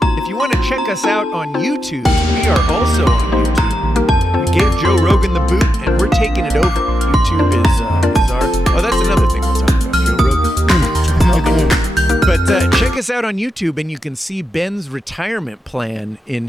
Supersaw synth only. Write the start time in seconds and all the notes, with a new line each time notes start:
2.05 D#3 A#3 G4
4.09 F3 C4 A4
5.87 A#3 D4
8.15 F3 A4
10.19 D#3 A#3 G4
12.22 F3 C4 A4